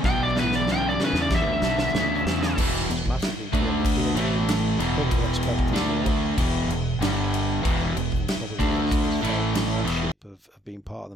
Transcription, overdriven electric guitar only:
\new Staff \with { instrumentName = "Overdriven electric guitar" } { \clef bass \time 4/4 \key e \minor \tempo 4 = 95 <e, b,>8 <e, b,>8 <e, cis>8 <e, cis>8 <e, d>8 <e, d>8 <e, cis>8 <e, cis>8 | <e, b, e>8 <e, b,>8 r8 <d a d'>4 <a, e a>4 <e, b, e>8~ | <e, b, e>4 <d a d'>4 <e, b, e>8 <e, b,>8 <g, d g>4 | <e, b, e>8 <e, b,>8 r8 <d a d'>4 <a, e a>4 <e, b, e>8 | }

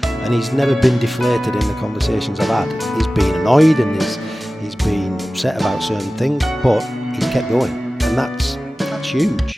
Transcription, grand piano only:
<<
  \new Staff \with { instrumentName = "Grand piano" } { \time 4/4 \key b \minor \tempo 4 = 75 <e' e''>8. <cis' cis''>8. <b b'>4. <a a'>8 <b b'>8 | a'8 <d' d''>8 <d' d''>4 r4 <a' a''>4 | <fis' fis''>4 <e' e''>4 <b d''>4 <cis' cis''>4 | }
  \new Staff \with { instrumentName = "Grand piano" } { \time 4/4 \key b \minor <d a cis'>4. r4 <b, a cis'>8 r4 | <e a d'>4. r8 <fis a cis'>2 | <d b cis'>4. r2 r8 | }
>>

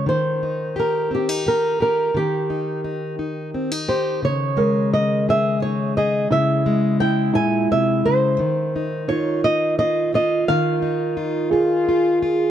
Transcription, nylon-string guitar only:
\new Staff \with { instrumentName = "Nylon-string guitar" } { \time 6/8 \key ees \mixolydian \tempo 4. = 58 c''4 bes'8 g'8 bes'8 bes'8 | g'2~ g'8 c''8 | des''4 ees''8 fes''8 des''8 ees''8 | fes''4 g''8 aes''8 fes''8 c''8~ |
c''4 des''8 ees''8 ees''8 ees''8 | f''2~ f''8 r8 | }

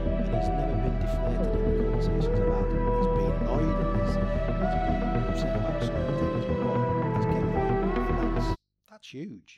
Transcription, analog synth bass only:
\new Staff \with { instrumentName = "Analog synth bass" } { \clef bass \time 4/4 \key e \minor \tempo 4 = 112 e,16 b16 b,16 g,16 e16 a,16 e,16 g,16 e,16 b,16 g16 e,16 e,16 b16 b,16 g,16 | e16 a,16 e,16 g,16 e,16 b,16 g16 e,16 e,16 b16 b,16 g,16 e16 a,16 e,16 g,16 | e,16 b,16 g16 e,16 e,16 b16 b,16 g,16 e16 a,16 e16 b,16 e,16 d16 e,16 b,16 | e,16 b16 b,16 g,16 e16 a,16 e,16 g,16 e,16 b,16 g16 b16 e,16 b16 b,16 g,16 | }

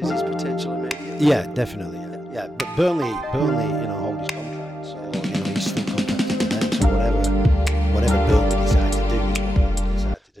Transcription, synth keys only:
\new Staff \with { instrumentName = "Synth keys" } { \time 4/4 \key g \minor \tempo 4 = 71 << { r2. <a'' ees'''>8 <g'' c'''>16 <ees'' a''>16~ | <ees'' a''>16 r2. r8. | r1 | } \\ { <f ees' g' a' f''>1 | <ees ees' g' d'' f''>1 | <g d' a' bes' f''>4~ <g d' a' bes' f''>16 r16 <g d' a' bes' f''>16 <g d' a' bes' d''>4. r8. | } >> }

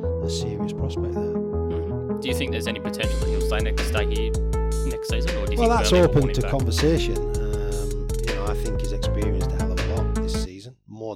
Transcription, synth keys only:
\new Staff \with { instrumentName = "Synth keys" } { \time 4/4 \key a \minor \tempo 4 = 160 b'8 gis'8 gis'4. f'8 gis'4 | gis'4. a'8 b'8 gis'8 b'4 | c''8 a'8 a'4. gis'8 a'4 | a'4. b'8 c''8 gis'8 a'4 |
b'8 gis'8 gis'4. f'8 gis'4 | gis'4. a'8 b'8 gis'8 b'4 | c''8 a'8 a'4. gis'8 a'4 | }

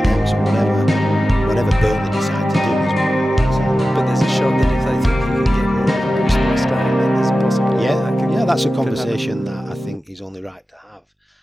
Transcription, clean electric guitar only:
\new Staff \with { instrumentName = "Clean electric guitar" } { \clef bass \time 4/4 \key c \minor \tempo 4 = 72 aes,8 g8 ees'8 g8 c'8 g8 ees'8 c'8 | c8 g8 ees'8 g8 bes8 g8 ees'8 <c g bes ees'>8~ | <c g bes ees'>1 | }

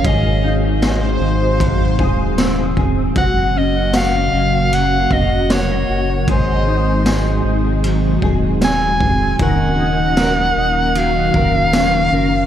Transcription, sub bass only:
\new Staff \with { instrumentName = "Sub bass" } { \clef bass \time 4/4 \key aes \mixolydian \tempo 4 = 77 aes,,4. aes,,4 ees,,4. | ges,,4. ges,,4 f,,4 ges,,8 | aes,,4. aes,,4 ees,,4. | ees,,4. ees,,4 ees,,4 ges,,8 | }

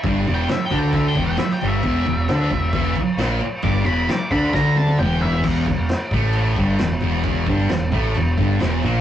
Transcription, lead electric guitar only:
\new Staff \with { instrumentName = "Lead electric guitar" } { \time 4/4 \key e \minor \tempo 4 = 133 \tuplet 3/2 { r4 g''8 e''8 g''8 g''8 e''8 g''8 g''8 e''8 g''8 e''8~ } | e''2~ e''8 r4. | d'''8 b''8 d'''8 b''8 ais''8 a''8 g''8 e''8 | r1 |
r1 | }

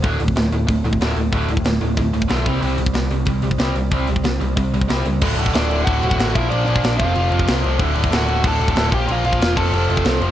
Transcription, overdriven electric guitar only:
\new Staff \with { instrumentName = "Overdriven electric guitar" } { \time 4/4 \key c \lydian \tempo 4 = 186 r1 | r1 | r1 | r1 |
r4 <d' d''>4 <fis' fis''>8. <fis' fis''>8. <e' e''>8 | <d' d''>8 <d' d''>4 <f' f''>2 r8 | r4 <fis' fis''>4 <a' a''>8. <a' a''>8. <g' g''>8 | <f' f''>8 <f' f''>4 <a' a''>2 r8 | }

